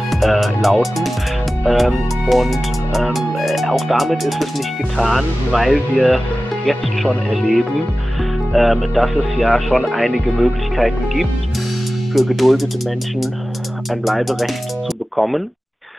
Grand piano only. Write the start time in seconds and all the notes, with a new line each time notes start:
Already playing: G#5
0.22 F#5
0.54 G#5
0.64 F#5
0.96 G#5
1.48 F#5
1.69 G#5
2.11 A#5
2.32 A#5
2.53 G#5
2.95 A#5
3.16 G#5
3.58 F#5
3.90 G#5
4.00 F#5
4.32 G#5
4.84 F#4
5.04 G#4
5.46 A#4
5.67 B4
5.88 G#4
6.30 A#4
6.51 G#4
6.93 F#4
7.25 G#4
7.35 F#4
7.67 G#4
8.19 F#4
8.40 G#4
8.82 A#4
9.03 A#4
9.24 G#4
9.66 A#4
9.87 G#4
10.29 F#4
10.61 G#4
10.71 F#4
11.03 G#4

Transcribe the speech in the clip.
äh, lauten. Ähm, und ähm, auch damit ist es nicht getan, weil wir jetzt schon erleben, ähm, dass es ja schon einige Möglichkeiten gibt, für geduldete Menschen ein Bleiberecht zu bekommen.